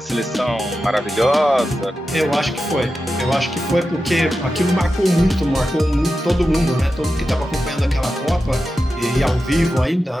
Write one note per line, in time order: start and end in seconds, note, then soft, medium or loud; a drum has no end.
0.00 0.80 D#2 medium
0.00 0.80 D#3 medium
0.00 0.80 A#3 medium
0.00 4.77 A#4 medium
0.00 riser medium
0.09 0.30 A#3 medium
0.09 0.30 G4 medium
0.09 0.30 D#5 medium
0.09 snare medium
0.09 open hi-hat loud
0.09 high conga medium
0.22 0.32 G4 medium
0.22 closed hi-hat medium
0.35 0.38 D#4 loud
0.35 kick loud
0.35 snare loud
0.35 closed hi-hat medium
0.47 high conga loud
0.59 1.06 G#3 medium
0.59 1.06 G4 medium
0.59 0.66 G4 medium
0.59 1.06 F5 medium
0.59 0.71 G#5 medium
0.59 open hi-hat medium
0.72 0.76 A#4 medium
0.72 0.78 G5 medium
0.72 closed hi-hat medium
0.72 cowbell medium
0.84 4.77 F2 medium
0.84 4.77 F3 medium
0.84 4.77 G#3 medium
0.84 0.94 C4 loud
0.84 1.23 G#5 medium
0.84 kick loud
0.84 closed hi-hat medium
0.84 high conga loud
0.97 1.01 F4 loud
0.97 finger snap medium
1.09 1.56 G#3 loud
1.09 1.56 G4 medium
1.09 1.56 F5 loud
1.09 open hi-hat loud
1.22 1.28 G4 medium
1.22 1.27 C6 loud
1.22 closed hi-hat medium
1.22 high conga medium
1.34 1.43 F4 medium
1.34 1.80 A#5 medium
1.34 kick loud
1.34 snare loud
1.34 closed hi-hat soft
1.58 1.72 G#3 medium
1.58 1.68 C4 medium
1.58 1.72 G4 medium
1.58 1.72 G#5 loud
1.58 snare medium
1.58 open hi-hat loud
1.71 1.75 F4 medium
1.71 closed hi-hat medium
1.71 high conga loud
1.83 kick loud
1.83 closed hi-hat soft
1.96 2.00 G4 loud
2.08 2.29 G#3 medium
2.08 2.12 F4 medium
2.08 2.29 G4 medium
2.08 2.29 F5 medium
2.08 open hi-hat loud
2.08 high conga medium
2.21 closed hi-hat medium
2.33 2.39 G4 medium
2.33 kick loud
2.33 snare loud
2.33 closed hi-hat soft
2.46 2.55 F4 medium
2.46 high conga loud
2.57 3.04 G#3 medium
2.57 3.04 G4 medium
2.57 2.62 G4 medium
2.57 3.04 F5 medium
2.57 2.71 G#5 medium
2.57 open hi-hat loud
2.57 cowbell loud
2.70 2.74 F4 medium
2.70 2.83 G5 medium
2.70 closed hi-hat medium
2.82 2.92 C4 medium
2.82 3.21 G#5 loud
2.82 kick loud
2.82 closed hi-hat medium
2.82 high conga medium
2.95 finger snap medium
3.07 3.54 G#3 loud
3.07 3.11 F4 medium
3.07 3.54 G4 medium
3.07 3.54 F5 loud
3.07 open hi-hat loud
3.07 cowbell medium
3.20 3.32 A#5 loud
3.20 closed hi-hat medium
3.20 high conga medium
3.32 3.36 G4 medium
3.32 3.78 G#5 medium
3.32 kick loud
3.32 snare loud
3.32 closed hi-hat soft
3.57 3.70 G#3 medium
3.57 3.63 F4 medium
3.57 3.70 G4 medium
3.57 3.70 G#5 loud
3.57 open hi-hat loud
3.70 3.73 C4 medium
3.70 closed hi-hat medium
3.70 high conga medium
3.81 3.85 F4 medium
3.81 kick loud
3.81 closed hi-hat soft
3.81 swell medium
3.94 4.00 G4 medium
4.06 4.19 G#3 medium
4.06 4.19 G4 medium
4.06 4.19 G#5 medium
4.06 snare medium
4.06 open hi-hat loud
4.06 high conga medium
4.19 4.25 F4 loud
4.19 closed hi-hat medium
4.31 4.38 F4 loud
4.31 kick loud
4.31 snare loud
4.31 closed hi-hat medium
4.44 4.54 G#3 medium
4.44 4.54 G4 medium
4.44 4.54 F5 medium
4.44 high conga medium
4.56 4.76 G#3 loud
4.56 4.76 G4 medium
4.56 4.62 G#4 loud
4.56 4.76 G5 loud
4.56 open hi-hat loud
4.69 4.78 G5 loud
4.69 closed hi-hat medium
4.69 cowbell medium
4.81 4.90 D#1 loud
4.81 8.73 D#3 medium
4.81 8.73 D#4 medium
4.81 4.90 D#4 loud
4.81 9.85 G4 medium
4.81 6.77 A#4 medium
4.81 4.90 D#5 medium
4.81 kick loud
4.81 closed hi-hat medium
4.81 crash loud
4.81 ride medium
4.81 tambourine soft
4.94 4.97 G4 loud
4.94 4.97 G5 medium
4.94 closed hi-hat soft
5.05 5.52 A#3 loud
5.05 5.52 G4 medium
5.05 5.52 D#5 loud
5.05 open hi-hat loud
5.05 ride medium
5.05 tambourine medium
5.18 5.27 D#1 medium
5.18 5.24 A#4 medium
5.18 5.24 A#5 medium
5.18 closed hi-hat soft
5.18 ride soft
5.18 tambourine soft
5.30 5.40 G4 medium
5.30 5.40 G5 medium
5.30 kick loud
5.30 snare loud
5.30 closed hi-hat loud
5.30 ride medium
5.30 tambourine soft
5.43 closed hi-hat soft
5.43 ride soft
5.55 5.64 D#1 medium
5.55 5.68 A#3 medium
5.55 5.65 D#4 medium
5.55 5.68 G4 medium
5.55 5.65 D#5 medium
5.55 5.68 G5 loud
5.55 5.81 A#5 medium
5.55 open hi-hat medium
5.55 ride medium
5.55 tambourine medium
5.68 5.72 G4 medium
5.68 5.72 G5 medium
5.68 closed hi-hat soft
5.68 tambourine soft
5.80 6.56 D#6 loud
5.80 kick loud
5.80 closed hi-hat medium
5.80 ride medium
5.80 tambourine soft
5.93 6.01 A#1 medium
5.93 5.96 A#4 loud
5.93 5.96 A#5 medium
5.93 closed hi-hat soft
6.05 6.25 A#3 medium
6.05 6.25 G4 medium
6.05 6.09 G4 medium
6.05 6.25 D#5 medium
6.05 6.09 G5 medium
6.05 open hi-hat medium
6.05 open hi-hat loud
6.05 tambourine medium
6.18 snare medium
6.18 closed hi-hat soft
6.18 tambourine soft
6.30 6.61 D#1 loud
6.30 6.36 A#4 medium
6.30 6.36 A#5 medium
6.30 kick loud
6.30 snare loud
6.30 closed hi-hat medium
6.30 ride medium
6.30 tambourine soft
6.42 6.51 G4 medium
6.42 6.51 G5 medium
6.42 snare soft
6.42 closed hi-hat soft
6.54 7.01 A#3 medium
6.54 7.01 G4 medium
6.54 6.58 A#4 medium
6.54 7.01 D#5 medium
6.54 6.58 A#5 medium
6.54 7.05 D6 loud
6.54 finger snap medium
6.54 open hi-hat medium
6.54 ride medium
6.54 tambourine medium
6.67 6.71 G4 medium
6.67 6.71 G5 medium
6.67 snare soft
6.67 closed hi-hat soft
6.67 tambourine soft
6.79 6.88 D#1 loud
6.79 6.89 D#4 medium
6.79 8.76 C5 loud
6.79 6.89 D#5 medium
6.79 kick loud
6.79 closed hi-hat loud
6.79 ride medium
6.79 tambourine soft
6.92 closed hi-hat soft
6.92 ride soft
7.04 7.51 A#3 loud
7.04 7.08 G4 medium
7.04 7.51 G4 medium
7.04 7.51 D#5 loud
7.04 7.08 G5 medium
7.04 7.15 C6 medium
7.04 kick medium
7.04 snare medium
7.04 open hi-hat loud
7.04 ride medium
7.04 tambourine medium
7.17 7.25 D#1 medium
7.17 closed hi-hat soft
7.17 ride soft
7.17 tambourine soft
7.29 7.33 A#4 loud
7.29 7.33 A#5 medium
7.29 8.49 A#5 medium
7.29 kick loud
7.29 snare loud
7.29 closed hi-hat medium
7.29 ride medium
7.29 tambourine soft
7.42 closed hi-hat soft
7.53 7.63 D#1 medium
7.53 7.67 A#3 medium
7.53 7.60 G4 medium
7.53 7.67 G4 medium
7.53 7.60 G5 medium
7.53 7.67 G5 medium
7.53 finger snap medium
7.53 open hi-hat loud
7.53 ride medium
7.53 tambourine medium
7.66 7.70 D#4 medium
7.66 7.70 D#5 medium
7.66 closed hi-hat soft
7.66 tambourine soft
7.78 7.82 G4 medium
7.78 7.82 G5 medium
7.78 kick loud
7.78 closed hi-hat medium
7.78 ride medium
7.78 tambourine soft
7.91 8.00 A#1 medium
7.91 7.97 A#4 medium
7.91 7.97 A#5 medium
7.91 finger snap medium
7.91 closed hi-hat soft
7.91 ride soft
8.03 8.24 A#3 medium
8.03 8.24 G4 medium
8.03 8.24 D#5 medium
8.03 snare medium
8.03 open hi-hat loud
8.03 ride medium
8.03 tambourine medium
8.16 8.25 G4 medium
8.16 8.25 G5 medium
8.16 closed hi-hat soft
8.16 tambourine soft
8.28 8.60 D#1 loud
8.28 8.32 D#4 loud
8.28 8.32 D#5 medium
8.28 kick loud
8.28 snare loud
8.28 closed hi-hat loud
8.28 ride medium
8.28 tambourine soft
8.41 closed hi-hat soft
8.41 ride soft
8.53 8.99 G#3 medium
8.53 8.99 G4 medium
8.53 8.59 G4 medium
8.53 8.99 F5 medium
8.53 8.59 G5 medium
8.53 open hi-hat medium
8.53 ride medium
8.53 tambourine medium
8.65 8.69 A#4 medium
8.65 8.69 A#5 medium
8.65 closed hi-hat soft
8.65 tambourine soft
8.77 8.87 F1 loud
8.77 9.85 F3 medium
8.77 9.85 G#3 medium
8.77 8.87 C4 loud
8.77 9.85 C4 medium
8.77 8.87 C5 medium
8.77 9.29 C6 loud
8.77 kick loud
8.77 closed hi-hat medium
8.77 ride medium
8.77 tambourine soft
8.90 8.94 F4 loud
8.90 8.94 F5 medium
8.90 closed hi-hat soft
9.02 9.49 G#3 loud
9.02 9.49 G4 medium
9.02 9.49 F5 loud
9.02 open hi-hat loud
9.02 ride medium
9.02 tambourine medium
9.15 9.24 F1 medium
9.15 9.21 G4 medium
9.15 9.21 G5 medium
9.15 closed hi-hat soft
9.15 ride soft
9.15 tambourine soft
9.27 9.37 F4 medium
9.27 9.37 F5 medium
9.27 9.78 F6 loud
9.27 kick loud
9.27 snare loud
9.27 closed hi-hat medium
9.27 ride medium
9.27 tambourine soft
9.40 closed hi-hat soft
9.40 ride soft
9.52 9.61 F1 medium
9.52 9.65 G#3 medium
9.52 9.61 C4 medium
9.52 9.65 G4 medium
9.52 9.61 C5 medium
9.52 9.65 G#5 loud
9.52 open hi-hat loud
9.52 ride medium
9.52 tambourine medium
9.65 9.68 F4 medium
9.65 9.68 F5 medium
9.65 closed hi-hat soft
9.65 tambourine soft
9.77 9.85 D#6 loud
9.77 kick loud
9.77 closed hi-hat medium
9.77 ride medium
9.77 tambourine soft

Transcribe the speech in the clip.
seleção maravilhosa? Eu acho que foi. Eu acho que foi porque aquilo marcou muito, marcou muito todo mundo, né? Todo mundo que estava acompanhando aquela Copa e ao vivo ainda,